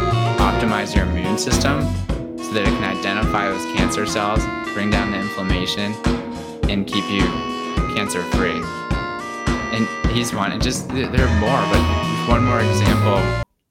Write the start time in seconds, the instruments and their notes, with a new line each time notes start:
Already playing: french horn section D3 F#3 G#3 A#3 F4, string section F4 F5, tenor saxophone G#4
0.10 fingered electric bass A#2, tenor saxophone F#4, muted clean electric guitar stroke, open hi-hat, tambourine, muted conga
0.25 clean electric guitar F#4 G#4 D5, tenor saxophone A#4, closed hi-hat
0.39 fingered electric bass A#1, muted clean electric guitar stroke, kick, snare, clap, closed hi-hat, tambourine
0.53 clean electric guitar F#4 G#4 D5, low conga
0.67 french horn section D#3 F#3 C#4 F#4, fingered electric bass D#3, string section D#4 D#5, clean electric guitar F#4 A#4 C#5, open hi-hat, tambourine
0.82 muted clean electric guitar stroke, closed hi-hat
0.95 fingered electric bass D#2, kick, closed hi-hat, high conga, low conga
1.11 muted clean electric guitar stroke
1.24 fingered electric bass D#3, clean electric guitar F#4 A#4 C#5, open hi-hat, tambourine
1.38 muted clean electric guitar stroke, closed hi-hat
1.52 fingered electric bass F#1, french horn section E3 B3, string section E4 E5, muted clean electric guitar stroke, kick, snare, clap, closed hi-hat, tambourine, muted conga, high conga
1.66 clean electric guitar E4 B4 C#5
1.80 fingered electric bass F#1, muted clean electric guitar stroke, open hi-hat, tambourine, high conga
1.95 muted clean electric guitar stroke, closed hi-hat
2.08 french horn section E3 G#3 B3 D#4 E4, kick, closed hi-hat, muted conga, low conga
2.38 tenor saxophone F#4, open hi-hat
2.52 closed hi-hat
2.66 kick, snare, clap, closed hi-hat
2.80 low conga
2.94 open hi-hat, muted conga
3.09 closed hi-hat
3.22 french horn section D#4, tenor saxophone G#4, kick, closed hi-hat, muted conga, high conga
3.51 tenor saxophone B4, open hi-hat, muted conga
3.66 closed hi-hat
3.78 tenor saxophone G#4, kick, snare, clap, closed hi-hat, muted conga, high conga
4.07 french horn section A#3 D4 F4, tenor saxophone F4, open hi-hat, high conga
4.22 closed hi-hat
4.36 tenor saxophone F4, kick, closed hi-hat, muted conga, low conga
4.64 tenor saxophone G4, open hi-hat
4.79 closed hi-hat
4.93 kick, snare, clap, closed hi-hat
5.07 low conga
5.21 french horn section A#3 C#4 D#4 A#4, open hi-hat, muted conga
5.36 closed hi-hat
5.49 kick, closed hi-hat, high conga
5.78 open hi-hat
5.93 closed hi-hat
6.05 kick, snare, clap, closed hi-hat, muted conga, high conga
6.35 open hi-hat, high conga
6.49 closed hi-hat
6.63 french horn section E3 G#3 B3 G#4, kick, closed hi-hat, low conga
6.91 tenor saxophone F#4, open hi-hat, muted conga
7.06 closed hi-hat
7.20 kick, snare, clap, closed hi-hat, muted conga
7.35 low conga
7.49 open hi-hat
7.63 snare, closed hi-hat
7.76 french horn section F#3 B3 D#4, tenor saxophone G#4, kick, closed hi-hat, muted conga, high conga
8.06 tenor saxophone B4, open hi-hat, muted conga
8.21 closed hi-hat
8.33 tenor saxophone G#4, kick, snare, clap, closed hi-hat, muted conga, high conga
8.62 french horn section A#3 D4 F4 A#4, tenor saxophone F4, open hi-hat, muted conga, high conga
8.76 closed hi-hat
8.91 tenor saxophone F4, kick, closed hi-hat, low conga
9.19 tenor saxophone G4, open hi-hat, muted conga
9.33 closed hi-hat
9.47 kick, snare, clap, closed hi-hat, muted conga
9.61 low conga
9.76 french horn section C#3 D#3 C#4, open hi-hat, muted conga
9.90 closed hi-hat
10.04 kick, snare, high conga
10.19 snare
10.32 high tom, muted conga
10.47 high tom
10.60 kick, mid tom, muted conga, high conga
10.75 mid tom
10.89 floor tom, high conga
11.04 floor tom
11.17 fingered electric bass E2, string section D#4 D#5, clean electric guitar E4 G#4 D#5, kick, crash, tambourine, low conga
11.31 muted clean electric guitar stroke, high conga
11.46 fingered electric bass E3, clean electric guitar E4 G#4 D#5, tenor saxophone F#4, open hi-hat, tambourine
11.60 clean electric guitar E4 G#4 D#5
11.74 fingered electric bass E2, kick, snare, clap, closed hi-hat, tambourine, muted conga
11.88 clean electric guitar E4 G#4 D#5, low conga
12.03 fingered electric bass E3, muted clean electric guitar stroke, open hi-hat, tambourine, muted conga
12.17 muted clean electric guitar stroke, snare
12.30 fingered electric bass G#1, string section C#4 C#5, tenor saxophone G#4, muted clean electric guitar stroke, kick, closed hi-hat, high conga
12.46 clean electric guitar F#4 B4 D#5
12.59 fingered electric bass G#2, clean electric guitar F#4 B4 D#5, tenor saxophone B4, open hi-hat, tambourine, muted conga
12.73 fingered electric bass G#2, muted clean electric guitar stroke
12.86 fingered electric bass G#2, tenor saxophone G#4, muted clean electric guitar stroke, kick, snare, clap, closed hi-hat, tambourine, high conga
13.02 clean electric guitar F#4 B4 D#5
13.15 fingered electric bass A#1, string section D4 D5, tenor saxophone F4, clean electric guitar F#4 G#4 D5, open hi-hat, tambourine, muted conga, high conga
13.30 muted clean electric guitar stroke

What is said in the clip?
optimize your immune system so that it can identify those cancer cells bring down the inflammation, and keep you cancer free. And he's one, and just there are more, but just one more example.